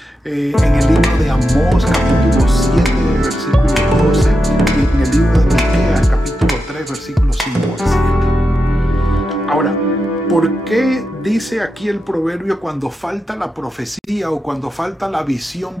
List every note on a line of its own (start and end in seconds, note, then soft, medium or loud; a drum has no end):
0.54 1.81 A3 medium
0.54 7.86 A4 medium
0.58 1.25 A1 loud
0.58 2.40 A3 medium
0.58 1.83 C4 medium
0.58 kick loud
0.58 shaker medium
0.62 1.85 E4 medium
0.76 6.04 E4 medium
0.81 shaker medium
0.88 2.40 C4 loud
0.96 low bongo medium
1.04 finger snap loud
1.04 shaker medium
1.11 2.40 C5 medium
1.19 kick medium
1.26 1.40 G1 loud
1.41 shaker soft
1.49 2.16 E1 medium
1.49 shaker medium
1.72 kick loud
1.72 low bongo medium
1.83 2.36 A3 medium
1.83 2.38 C4 medium
1.87 2.40 E4 medium
1.87 low bongo medium
1.87 shaker medium
1.94 finger snap loud
1.94 shaker medium
2.09 low bongo medium
2.17 2.33 C2 medium
2.32 3.07 E1 medium
2.32 3.63 G3 medium
2.32 shaker soft
2.40 4.22 G3 medium
2.40 3.65 D4 medium
2.40 kick loud
2.40 shaker medium
2.44 3.67 F#4 medium
2.60 6.04 D4 medium
2.60 shaker medium
2.78 kick medium
2.78 low bongo medium
2.86 finger snap loud
2.86 shaker medium
3.08 3.22 D1 loud
3.23 4.96 B4 medium
3.23 shaker soft
3.31 shaker medium
3.53 3.67 B1 medium
3.53 3.78 D5 medium
3.53 kick loud
3.65 4.18 G3 medium
3.65 4.20 D4 medium
3.65 shaker soft
3.72 3.98 E1 medium
3.72 4.22 F#4 medium
3.76 finger snap loud
3.76 shaker medium
3.92 3.96 A4 medium
3.92 low bongo medium
3.99 4.20 G1 medium
3.99 4.09 A4 medium
3.99 low bongo soft
4.14 shaker soft
4.18 4.89 D1 loud
4.18 5.45 F#3 medium
4.18 6.04 F#3 medium
4.18 kick loud
4.18 shaker medium
4.22 5.47 D4 medium
4.22 5.49 E4 loud
4.44 shaker medium
4.59 low bongo medium
4.67 finger snap loud
4.67 shaker medium
4.82 kick medium
4.89 5.04 C2 loud
4.89 6.04 A4 loud
5.05 shaker soft
5.13 5.80 A1 medium
5.13 shaker medium
5.35 kick loud
5.35 low bongo medium
5.46 6.00 F#3 medium
5.46 6.02 D4 medium
5.51 6.04 E4 medium
5.51 low bongo medium
5.51 shaker medium
5.58 finger snap loud
5.58 shaker medium
5.73 low bongo medium
5.81 5.97 F#1 medium
5.95 6.03 D1 medium
5.95 shaker soft
6.03 kick loud
6.03 shaker medium
6.26 shaker medium
6.41 kick medium
6.41 low bongo medium
6.49 finger snap loud
6.49 shaker medium
6.87 shaker soft
6.94 shaker soft
7.17 kick loud
7.33 shaker soft
7.40 finger snap loud
7.40 shaker medium
7.55 low bongo soft
7.63 low bongo soft
7.78 11.71 G3 medium
7.78 shaker soft
7.85 9.18 E1 loud
7.85 11.78 G3 medium
7.85 11.78 D4 medium
7.91 11.87 D4 medium
7.91 11.83 F#4 medium
8.03 11.95 E4 medium
8.07 11.99 B4 medium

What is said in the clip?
Eh, en el libro de Amós, capítulo 7, versículo 12. Y en el libro de Miqueas, capítulo 3, versículo 5 al 7. Ahora, ¿Por qué dice aquí el proverbio cuando falta la profecía o cuando falta la visión